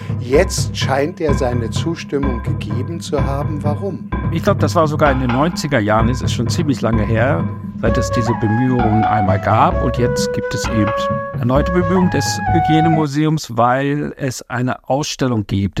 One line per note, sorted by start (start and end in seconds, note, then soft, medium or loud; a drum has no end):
0.09 taiko low-mid medium
0.09 taiko mid medium
0.09 taiko high soft
0.22 taiko high soft
0.33 taiko loud
0.33 taiko high medium
0.33 high woodblock soft
0.57 taiko low-mid medium
0.57 taiko mid loud
0.70 taiko high soft
0.81 taiko low-mid medium
0.81 taiko mid medium
0.81 taiko high medium
0.81 high woodblock soft
1.06 taiko high soft
1.29 taiko loud
1.29 taiko low-mid medium
1.29 taiko mid medium
1.29 taiko high medium
1.29 high woodblock medium
1.52 taiko low-mid loud
1.52 taiko mid loud
1.52 taiko high soft
1.52 high woodblock soft
1.65 taiko high soft
1.76 taiko low-mid medium
1.76 taiko mid medium
1.76 taiko high medium
1.76 high woodblock soft
2.01 taiko high soft
2.13 taiko high soft
2.23 taiko loud
2.23 taiko high medium
2.23 high woodblock medium
2.46 taiko low-mid medium
2.46 taiko mid loud
2.46 taiko high soft
2.58 taiko high soft
2.70 taiko low-mid loud
2.70 taiko mid medium
2.70 taiko high medium
2.70 high woodblock soft
2.95 taiko high soft
3.06 taiko high medium
3.18 taiko loud
3.18 taiko low-mid medium
3.18 taiko mid medium
3.18 taiko high medium
3.18 high woodblock medium
3.41 taiko low-mid medium
3.41 taiko mid loud
3.41 taiko high medium
3.41 high woodblock soft
3.55 taiko high medium
3.65 taiko low-mid medium
3.65 taiko mid medium
3.65 taiko high medium
3.65 high woodblock soft
3.89 taiko high soft
4.01 taiko high medium
4.12 taiko medium
4.12 taiko high medium
4.12 high woodblock medium
4.24 taiko low-mid loud
4.24 taiko mid medium
4.36 taiko high soft
4.47 taiko low-mid medium
4.47 taiko mid loud
4.47 taiko high soft
4.59 taiko low-mid medium
4.59 taiko mid medium
4.59 taiko high medium
4.59 high woodblock soft
4.83 taiko low-mid medium
4.83 taiko mid medium
4.83 taiko high soft
4.94 taiko low-mid medium
4.94 taiko mid medium
4.94 taiko high medium
5.06 taiko rim medium
5.06 taiko loud
5.06 taiko high medium
5.06 high woodblock medium
5.28 taiko rim medium
5.28 taiko high medium
5.28 high woodblock soft
5.42 taiko high medium
5.53 taiko high medium
5.53 high woodblock soft
5.77 taiko high medium
5.88 taiko high medium
5.99 taiko medium
5.99 taiko low-mid loud
5.99 taiko mid medium
5.99 taiko high medium
5.99 high woodblock medium
6.23 taiko low-mid medium
6.23 taiko mid medium
6.23 taiko high soft
6.35 taiko high soft
6.46 taiko low-mid loud
6.46 taiko mid medium
6.46 taiko high medium
6.46 high woodblock soft
6.58 taiko low-mid medium
6.58 taiko mid medium
6.71 taiko high medium
6.81 taiko high medium
6.93 taiko medium
6.93 taiko low-mid medium
6.93 taiko mid medium
6.93 taiko high medium
6.93 high woodblock medium
7.05 taiko low-mid medium
7.05 taiko mid medium
7.16 taiko low-mid medium
7.16 taiko mid medium
7.16 taiko high medium
7.16 high woodblock soft
7.27 taiko low-mid medium
7.27 taiko mid medium
7.27 taiko high medium
7.39 taiko low-mid loud
7.39 taiko mid medium
7.39 taiko high medium
7.39 high woodblock soft
7.63 taiko high medium
7.74 taiko high medium
7.86 8.08 C#5 medium
7.86 taiko loud
7.86 taiko low-mid medium
7.86 taiko high medium
7.98 taiko low-mid medium
8.09 8.29 C#5 medium
8.09 taiko low-mid medium
8.21 taiko low-mid medium
8.21 taiko high medium
8.27 8.36 B5 medium
8.33 8.81 G#5 medium
8.33 taiko high medium
8.67 taiko high medium
8.79 8.87 F#5 medium
8.79 taiko rim medium
8.79 taiko medium
8.79 taiko high medium
8.86 8.93 E5 medium
8.91 9.26 F#5 medium
9.03 taiko rim medium
9.14 taiko high medium
9.26 9.48 E5 medium
9.26 taiko low-mid medium
9.26 taiko high medium
9.49 9.71 E5 medium
9.49 taiko low-mid medium
9.61 taiko high medium
9.71 9.90 C#5 medium
9.71 taiko loud
9.71 taiko mid medium
9.71 taiko high medium
9.82 taiko mid medium
9.90 9.98 C#5 medium
9.95 10.41 B4 medium
9.95 taiko mid medium
10.06 taiko mid medium
10.06 taiko high medium
10.18 taiko high medium
10.42 10.63 B4 medium
10.52 taiko high medium
10.63 11.30 C#5 medium
10.63 taiko rim medium
10.63 taiko medium
10.63 taiko high medium
10.87 taiko rim medium
10.98 taiko high soft
11.09 taiko mid medium
11.09 taiko high medium
11.34 taiko mid loud
11.45 taiko high soft
11.55 11.78 C#5 medium
11.55 taiko loud
11.55 taiko high medium
11.80 11.98 C#5 medium
11.80 taiko low-mid medium
11.91 taiko high soft
11.96 12.03 B5 medium
12.01 12.48 G#5 medium
12.01 taiko low-mid medium
12.01 taiko high medium
12.15 taiko low-mid medium
12.26 taiko low-mid medium
12.36 taiko high medium
12.46 12.95 F#5 medium
12.46 taiko medium
12.46 taiko low-mid medium
12.46 taiko high medium
12.82 taiko low-mid medium
12.82 taiko high soft
12.93 13.04 E5 medium
12.93 taiko high medium